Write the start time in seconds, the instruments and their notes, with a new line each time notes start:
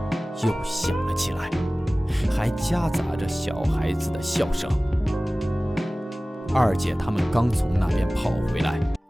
Already playing: accordion C3 G#3 F#4, tine electric piano G#3 D#4 F#4 C5, hollow-body jazz guitar G#4
0.12 finger snap, snare, closed hi-hat
0.43 hollow-body jazz guitar A4, closed hi-hat
0.49 hollow-body jazz guitar A#4
0.81 fingered electric bass F1, accordion D#3 F4, tine electric piano F3 C4, hollow-body jazz guitar C5, closed hi-hat
0.85 tine electric piano D#4 G#4
1.18 closed hi-hat
1.51 fingered electric bass F1, tine electric piano F3 D#4, accordion A3 F#4, finger snap, snare, closed hi-hat
1.56 tine electric piano F#4 A4
1.87 fingered electric bass F#1, kick, closed hi-hat
2.10 kick
2.22 fingered electric bass A#1, tine electric piano A#2 G#3, accordion C3 G#3 D4, kick, closed hi-hat
2.26 tine electric piano C4 C5
2.32 tine electric piano D4
2.44 closed hi-hat
2.58 fingered electric bass G#1, tine electric piano G#5, closed hi-hat
2.82 tine electric piano A#5
2.93 fingered electric bass E1, accordion D3 G3 F#5, tine electric piano E3 D4 F#5, finger snap, snare, closed hi-hat
2.97 tine electric piano F#4 G4
3.29 tine electric piano D5, closed hi-hat
3.60 tine electric piano D#3
3.64 fingered electric bass D#2, accordion C#3 F#3 F5, tine electric piano C#4, kick, closed hi-hat
3.69 tine electric piano F4
3.73 tine electric piano F#4
4.00 closed hi-hat
4.34 finger snap, snare, closed hi-hat
4.70 fingered electric bass C#2, kick, closed hi-hat
4.93 kick
5.00 tine electric piano G#3
5.05 fingered electric bass G#1, accordion C3 G#3 F#4, tine electric piano D#4, kick, closed hi-hat
5.09 tine electric piano F#4
5.14 tine electric piano C5
5.27 closed hi-hat
5.41 fingered electric bass F#1, closed hi-hat
5.77 finger snap, snare, closed hi-hat
6.12 closed hi-hat
6.46 fingered electric bass F1, accordion D#3 F4, tine electric piano F3 C4, closed hi-hat
6.50 tine electric piano D#4 G#4
6.84 closed hi-hat
7.16 fingered electric bass F1, tine electric piano F3 D#4, accordion A3 F#4, finger snap, snare, closed hi-hat
7.21 tine electric piano F#4 A4
7.53 fingered electric bass F#1, vibraphone C5 F#5, kick, closed hi-hat
7.75 vibraphone A4 D#5, kick
7.86 fingered electric bass A#1, tine electric piano A#2 G#3, accordion C3 G#3 D4, vibraphone G#4 D5, kick
7.91 tine electric piano D4 C5, closed hi-hat
8.10 vibraphone F4 C5, closed hi-hat
8.24 fingered electric bass A#1, vibraphone F4 A#4, closed hi-hat
8.46 vibraphone D4 G#4, closed hi-hat
8.57 fingered electric bass D#2, accordion C#3 F#3 F5, tine electric piano D#3 C#4, finger snap, snare, closed hi-hat
8.62 tine electric piano F4 F5
8.68 tine electric piano F#4
8.82 kick, snare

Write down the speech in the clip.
又响了起来，还夹杂着小孩子的笑声。二姐他们刚从那边跑回来，